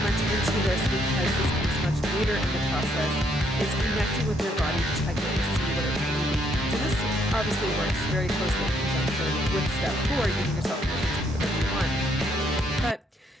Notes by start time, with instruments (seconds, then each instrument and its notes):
0.08 picked electric bass A1, distorted electric guitar A2, kick, open hi-hat
0.18 snare
0.28 picked electric bass D1, distorted electric guitar D2, open hi-hat
0.47 picked electric bass G1, distorted electric guitar G2, snare, open hi-hat
0.67 picked electric bass A1, distorted electric guitar A2, kick, open hi-hat
0.86 picked electric bass C2, distorted electric guitar C3, kick, open hi-hat
1.06 open hi-hat
1.26 picked electric bass D1, distorted electric guitar D2, snare
1.44 floor tom
1.64 picked electric bass D1, distorted electric guitar D2, kick, open hi-hat
1.84 picked electric bass D1, distorted electric guitar D2, open hi-hat
2.03 picked electric bass A1, distorted electric guitar A2, snare, open hi-hat
2.23 picked electric bass G1, distorted electric guitar G2, kick, open hi-hat
2.43 picked electric bass C2, distorted electric guitar C3, kick, open hi-hat
2.63 open hi-hat
2.82 picked electric bass D2, distorted electric guitar D3, snare, open hi-hat
3.02 open hi-hat
3.21 kick, open hi-hat
3.40 picked electric bass C2, distorted electric guitar C3, kick, open hi-hat
3.60 snare, open hi-hat
3.79 picked electric bass D1, distorted electric guitar D2, kick, open hi-hat
4.00 picked electric bass G1, distorted electric guitar G2, kick, open hi-hat
4.19 picked electric bass D1, distorted electric guitar D2, open hi-hat
4.39 snare, open hi-hat
4.57 picked electric bass F1, distorted electric guitar F2, kick, open hi-hat
4.78 picked electric bass D1, distorted electric guitar D2, kick, open hi-hat
4.98 picked electric bass D1, distorted electric guitar D2, open hi-hat
5.16 picked electric bass A1, distorted electric guitar A2, snare, open hi-hat
5.36 picked electric bass G1, distorted electric guitar G2, kick, open hi-hat
5.56 picked electric bass C2, distorted electric guitar C3, kick, open hi-hat
5.76 open hi-hat
5.95 picked electric bass D2, distorted electric guitar D3, snare, open hi-hat
6.15 open hi-hat
6.34 kick, open hi-hat
6.53 picked electric bass C2, distorted electric guitar C3, kick, open hi-hat
6.72 snare, open hi-hat
6.92 picked electric bass G#1, distorted electric guitar G#2, kick, open hi-hat
7.12 open hi-hat
7.31 picked electric bass D1, distorted electric guitar D2, kick, open hi-hat
7.51 picked electric bass G1, distorted electric guitar G2, snare, open hi-hat
7.70 open hi-hat
7.90 picked electric bass D1, distorted electric guitar D2, kick, open hi-hat
8.10 picked electric bass D1, distorted electric guitar D2, open hi-hat
8.29 picked electric bass A1, distorted electric guitar A2, snare, open hi-hat
8.49 picked electric bass G1, distorted electric guitar G2, kick, open hi-hat
8.68 picked electric bass C2, distorted electric guitar C3, kick, open hi-hat
8.88 open hi-hat
9.07 picked electric bass D2, distorted electric guitar D3, snare, open hi-hat
9.27 open hi-hat
9.46 kick, open hi-hat
9.66 picked electric bass C2, distorted electric guitar C3, kick, open hi-hat
9.86 snare, open hi-hat
10.05 picked electric bass D1, distorted electric guitar D2, kick, open hi-hat
10.25 picked electric bass G1, distorted electric guitar G2, kick, open hi-hat
10.45 picked electric bass D1, distorted electric guitar D2, open hi-hat
10.64 snare, open hi-hat
10.83 picked electric bass F1, distorted electric guitar F2, kick, open hi-hat
11.02 picked electric bass D1, distorted electric guitar D2, kick, open hi-hat
11.21 picked electric bass D1, distorted electric guitar D2, open hi-hat
11.40 picked electric bass A1, distorted electric guitar A2, snare, open hi-hat
11.61 picked electric bass G1, distorted electric guitar G2, kick, open hi-hat
11.81 picked electric bass C2, distorted electric guitar C3, kick, open hi-hat
12.01 open hi-hat
12.20 picked electric bass D2, distorted electric guitar D3, snare, open hi-hat
12.40 open hi-hat
12.59 kick, open hi-hat
12.78 picked electric bass C2, distorted electric guitar C3, kick, open hi-hat